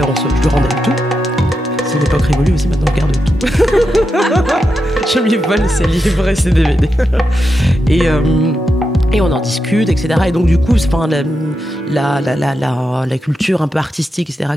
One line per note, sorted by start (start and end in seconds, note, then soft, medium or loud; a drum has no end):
0.00 2.06 B2 medium
0.00 3.79 B3 medium
0.00 2.06 D#4 medium
0.00 3.79 F#4 medium
0.00 3.63 C#5 medium
0.00 closed hi-hat soft
0.00 percussion blips medium
0.16 closed hi-hat medium
0.16 percussion blips medium
0.30 0.65 A1 medium
0.30 closed hi-hat soft
0.44 closed hi-hat medium
0.50 closed hi-hat soft
0.57 percussion blips medium
0.71 closed hi-hat medium
0.71 percussion blips medium
0.77 percussion blips medium
0.84 closed hi-hat soft
0.84 percussion blips medium
0.91 percussion blips soft
0.98 cross-stick medium
0.98 closed hi-hat medium
1.11 cross-stick medium
1.11 closed hi-hat soft
1.11 percussion blips medium
1.25 closed hi-hat loud
1.38 kick loud
1.38 cross-stick medium
1.38 closed hi-hat soft
1.40 kick medium
1.43 kick medium
1.45 kick medium
1.47 kick soft
1.50 kick soft
1.50 cross-stick medium
1.50 closed hi-hat medium
1.65 closed hi-hat soft
1.79 cross-stick loud
1.79 closed hi-hat medium
1.92 cross-stick soft
1.92 closed hi-hat soft
1.97 cross-stick soft
2.01 cross-stick medium
2.01 closed hi-hat soft
2.06 3.35 G1 loud
2.06 6.38 G3 medium
2.06 kick medium
2.06 cross-stick medium
2.06 closed hi-hat medium
2.10 cross-stick medium
2.10 closed hi-hat soft
2.15 6.38 D4 medium
2.15 cross-stick medium
2.19 kick loud
2.19 closed hi-hat soft
2.33 closed hi-hat medium
2.33 percussion blips medium
2.46 kick loud
2.46 closed hi-hat soft
2.60 closed hi-hat medium
2.66 6.38 E4 medium
2.73 closed hi-hat soft
2.87 cross-stick loud
2.87 closed hi-hat medium
2.87 percussion blips medium
3.00 closed hi-hat soft
3.08 7.29 B4 medium
3.14 closed hi-hat medium
3.27 kick loud
3.27 closed hi-hat soft
3.41 4.03 D1 medium
3.41 closed hi-hat loud
3.49 7.98 A4 medium
3.54 kick loud
3.54 closed hi-hat soft
3.68 cross-stick loud
3.68 closed hi-hat medium
3.82 closed hi-hat soft
3.95 closed hi-hat medium
4.09 closed hi-hat soft
4.22 closed hi-hat medium
4.36 kick loud
4.36 closed hi-hat soft
4.49 closed hi-hat medium
4.49 percussion blips soft
4.51 percussion blips soft
4.54 percussion blips soft
4.56 percussion blips medium
4.58 percussion blips medium
4.60 4.97 E1 medium
4.60 kick loud
4.60 closed hi-hat soft
4.60 percussion blips medium
4.76 closed hi-hat medium
4.90 closed hi-hat soft
4.93 cross-stick loud
4.93 closed hi-hat soft
4.96 closed hi-hat soft
5.00 closed hi-hat soft
5.03 closed hi-hat medium
5.03 percussion blips medium
5.06 closed hi-hat soft
5.10 closed hi-hat soft
5.13 closed hi-hat soft
5.17 closed hi-hat soft
5.30 closed hi-hat medium
5.44 closed hi-hat soft
5.44 percussion blips medium
5.57 6.33 G1 loud
5.57 closed hi-hat loud
5.71 closed hi-hat soft
5.84 kick loud
5.84 cross-stick loud
5.84 closed hi-hat medium
5.98 closed hi-hat soft
6.11 closed hi-hat medium
6.25 closed hi-hat soft
6.38 7.68 B1 loud
6.38 10.71 B2 medium
6.38 kick medium
6.38 closed hi-hat medium
6.52 10.71 D#4 medium
6.52 kick loud
6.52 closed hi-hat soft
6.56 10.71 B3 medium
6.65 closed hi-hat medium
6.65 percussion blips medium
6.72 closed hi-hat soft
6.79 10.71 F#4 medium
6.79 kick loud
6.92 closed hi-hat medium
7.06 closed hi-hat soft
7.17 10.71 C#5 medium
7.17 cross-stick loud
7.17 closed hi-hat medium
7.17 percussion blips medium
7.33 closed hi-hat soft
7.46 closed hi-hat medium
7.60 kick medium
7.60 closed hi-hat soft
7.62 kick medium
7.64 kick medium
7.67 kick medium
7.67 closed hi-hat medium
7.69 kick loud
7.71 8.35 F#1 medium
7.71 kick loud
7.87 kick loud
7.87 closed hi-hat soft
8.00 cross-stick loud
8.00 closed hi-hat medium
8.14 closed hi-hat soft
8.27 closed hi-hat medium
8.41 closed hi-hat soft
8.54 closed hi-hat medium
8.68 kick loud
8.68 closed hi-hat soft
8.82 closed hi-hat medium
8.82 percussion blips medium
8.95 9.30 A1 medium
8.95 kick loud
8.95 closed hi-hat soft
9.09 closed hi-hat medium
9.22 closed hi-hat soft
9.36 closed hi-hat medium
9.36 percussion blips medium
9.49 closed hi-hat soft
9.63 closed hi-hat medium
9.76 closed hi-hat soft
9.90 kick medium
9.90 closed hi-hat medium
10.03 closed hi-hat soft
10.17 kick loud
10.17 cross-stick loud
10.17 closed hi-hat medium
10.30 closed hi-hat soft
10.34 closed hi-hat soft
10.37 closed hi-hat soft
10.40 10.63 C#2 loud
10.40 closed hi-hat soft
10.44 closed hi-hat medium
10.47 closed hi-hat soft
10.51 closed hi-hat soft
10.54 closed hi-hat soft
10.71 10.96 G1 loud
10.71 12.83 G3 medium
10.71 kick loud
10.79 12.83 D4 medium
10.87 12.83 E4 medium
10.95 12.83 A4 medium
11.03 12.83 B4 medium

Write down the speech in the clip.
je lui rendais le tout. C'est une époque révolue aussi, maintenant je garde tout. je lui vole ses livres et ses DVD. et, euh, et on en discute, etc. Et donc du coup, enfin la, la, la, la, la culture un peu artistique, etc.